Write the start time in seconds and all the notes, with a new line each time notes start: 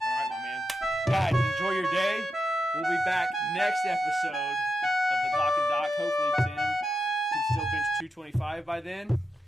Already playing: A5
0.31 G5
0.82 E5
1.06 D5
1.33 C#5
1.83 C#5
2.34 E5
2.83 F#5
3.34 G#5
3.59 F#5
4.33 G#5
4.83 F#5
5.33 D5
5.83 D5
6.33 F#5
6.57 F#5
6.83 G#5
7.32 A5
7.58 G#5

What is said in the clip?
All right, my man. Guys, enjoy your day. We'll be back next episode of the Glock and Doc. Hopefully, Tim can still bench 225 by then.